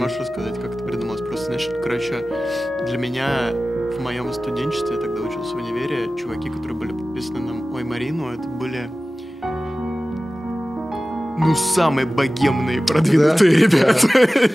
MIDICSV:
0, 0, Header, 1, 3, 480
1, 0, Start_track
1, 0, Key_signature, -6, "minor"
1, 0, Tempo, 972447
1, 182, Time_signature, 3, 2, 24, 8
1, 2579, Tempo, 1050788
1, 4499, Tempo, 990099
1, 6241, End_track
2, 0, Start_track
2, 0, Title_t, "Clarinet"
2, 0, Program_c, 0, 71
2, 0, Note_on_c, 0, 75, 52
2, 181, Note_off_c, 0, 75, 0
2, 184, Note_on_c, 0, 68, 46
2, 661, Note_on_c, 0, 70, 57
2, 668, Note_off_c, 0, 68, 0
2, 1143, Note_on_c, 0, 73, 54
2, 1150, Note_off_c, 0, 70, 0
2, 1533, Note_off_c, 0, 73, 0
2, 1617, Note_on_c, 0, 70, 47
2, 1950, Note_off_c, 0, 70, 0
2, 2092, Note_on_c, 0, 68, 58
2, 2583, Note_on_c, 0, 65, 50
2, 2590, Note_off_c, 0, 68, 0
2, 3057, Note_on_c, 0, 63, 36
2, 3064, Note_off_c, 0, 65, 0
2, 4259, Note_off_c, 0, 63, 0
2, 6241, End_track
3, 0, Start_track
3, 0, Title_t, "Grand piano"
3, 0, Program_c, 1, 0
3, 0, Control_c, 1, 64, 127
3, 0, Note_on_c, 1, 35, 33
3, 0, Note_on_c, 1, 63, 29
3, 0, Note_on_c, 1, 65, 31
3, 0, Note_on_c, 1, 66, 34
3, 85, Note_off_c, 1, 66, 0
3, 164, Note_off_c, 1, 35, 0
3, 182, Note_off_c, 1, 65, 0
3, 182, Note_on_c, 1, 35, 36
3, 189, Control_c, 1, 64, 0
3, 193, Note_off_c, 1, 63, 0
3, 260, Control_c, 1, 64, 127
3, 424, Note_on_c, 1, 53, 30
3, 661, Note_on_c, 1, 63, 36
3, 805, Note_off_c, 1, 53, 0
3, 898, Note_on_c, 1, 65, 33
3, 1043, Note_off_c, 1, 63, 0
3, 1140, Note_on_c, 1, 63, 41
3, 1280, Note_off_c, 1, 65, 0
3, 1373, Note_on_c, 1, 65, 34
3, 1519, Note_off_c, 1, 63, 0
3, 1593, Note_off_c, 1, 35, 0
3, 1612, Note_off_c, 1, 65, 0
3, 1616, Note_on_c, 1, 34, 45
3, 1620, Control_c, 1, 64, 0
3, 1690, Control_c, 1, 64, 127
3, 1856, Note_on_c, 1, 53, 31
3, 2094, Note_on_c, 1, 63, 33
3, 2237, Note_off_c, 1, 53, 0
3, 2335, Note_on_c, 1, 65, 33
3, 2481, Note_off_c, 1, 63, 0
3, 2580, Note_on_c, 1, 63, 35
3, 2719, Note_off_c, 1, 65, 0
3, 2818, Note_on_c, 1, 65, 27
3, 2959, Note_off_c, 1, 63, 0
3, 3039, Note_off_c, 1, 34, 0
3, 3059, Note_off_c, 1, 65, 0
3, 3063, Control_c, 1, 64, 0
3, 3063, Note_on_c, 1, 39, 30
3, 3147, Control_c, 1, 64, 127
3, 3308, Note_on_c, 1, 54, 21
3, 3550, Note_on_c, 1, 61, 24
3, 3688, Note_off_c, 1, 54, 0
3, 3787, Note_on_c, 1, 65, 26
3, 3926, Note_off_c, 1, 61, 0
3, 4023, Note_on_c, 1, 61, 26
3, 4166, Note_off_c, 1, 65, 0
3, 4265, Note_on_c, 1, 65, 22
3, 4406, Note_off_c, 1, 61, 0
3, 4482, Note_off_c, 1, 39, 0
3, 4497, Note_on_c, 1, 78, 54
3, 4500, Note_off_c, 1, 65, 0
3, 4501, Note_on_c, 1, 39, 39
3, 4503, Note_on_c, 1, 66, 42
3, 4506, Control_c, 1, 64, 0
3, 4593, Control_c, 1, 64, 127
3, 4667, Note_on_c, 1, 58, 29
3, 4831, Note_on_c, 1, 54, 29
3, 4921, Note_off_c, 1, 58, 0
3, 4987, Note_on_c, 1, 58, 27
3, 5082, Note_off_c, 1, 54, 0
3, 5148, Note_on_c, 1, 63, 34
3, 5205, Note_off_c, 1, 66, 0
3, 5221, Note_on_c, 1, 80, 59
3, 5222, Note_off_c, 1, 78, 0
3, 5227, Note_on_c, 1, 68, 41
3, 5241, Note_off_c, 1, 58, 0
3, 5312, Note_on_c, 1, 58, 31
3, 5403, Note_off_c, 1, 63, 0
3, 5450, Note_off_c, 1, 68, 0
3, 5463, Note_off_c, 1, 80, 0
3, 5464, Note_on_c, 1, 82, 62
3, 5470, Note_on_c, 1, 54, 35
3, 5472, Note_on_c, 1, 70, 47
3, 5566, Note_off_c, 1, 58, 0
3, 5633, Note_on_c, 1, 58, 30
3, 5725, Note_off_c, 1, 54, 0
3, 5790, Note_on_c, 1, 46, 29
3, 5884, Note_off_c, 1, 58, 0
3, 5927, Note_off_c, 1, 39, 0
3, 5929, Note_off_c, 1, 70, 0
3, 5944, Note_off_c, 1, 82, 0
3, 5944, Note_on_c, 1, 80, 61
3, 5946, Note_off_c, 1, 46, 0
3, 5951, Note_on_c, 1, 42, 42
3, 5952, Control_c, 1, 64, 0
3, 5952, Note_on_c, 1, 68, 51
3, 6038, Control_c, 1, 64, 127
3, 6104, Note_on_c, 1, 58, 36
3, 6241, Note_off_c, 1, 42, 0
3, 6241, Note_off_c, 1, 58, 0
3, 6241, Note_off_c, 1, 68, 0
3, 6241, Note_off_c, 1, 80, 0
3, 6241, End_track
0, 0, End_of_file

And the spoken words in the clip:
можешь рассказать, как это придумалось? Просто, знаешь, короче, для меня в моем студенчестве, я тогда учился в универе, чуваки, которые были подписаны на Ой Марину, это были ну, самые богемные, продвинутые Да, ребята.